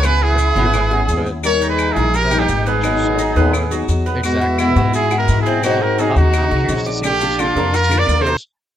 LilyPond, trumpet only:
\new Staff \with { instrumentName = "Trumpet" } { \time 4/4 \key gis \minor \tempo 4 = 171 b'8 gis'2. r8 | \tuplet 3/2 { cis''4 b'8~ b'8 gis'4 ais'4 g'8~ } g'8 gis'8~ | gis'2. r4 | fis'4 e'4 \tuplet 3/2 { gis'4 ais'8~ ais'8 gis'4 } |
fis'8 ais'8 gis'8 fis'2 r8 | g'4 eis'4 \tuplet 3/2 { ais'4 d''8~ d''8 bis'4 } | }